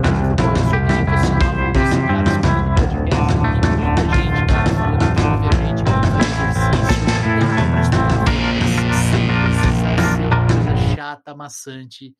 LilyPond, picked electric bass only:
\new Staff \with { instrumentName = "Picked electric bass" } { \clef bass \time 4/4 \key bes \lydian \tempo 4 = 88 c,8 bes,,8 c,8 c,8 c,8 c8 g,8 c,8 | d,,8 d,,8 d,,8 d,,8 d,,8 d,,8 d,,8 gis,,8 | a,,8 g,,8 a,,8 a,,8 a,,8 a,8 e,8 a,,8 | bes,,8 bes,,8 bes,,8 bes,,8 bes,,8 bes,,8 bes,,8 g,,8 | }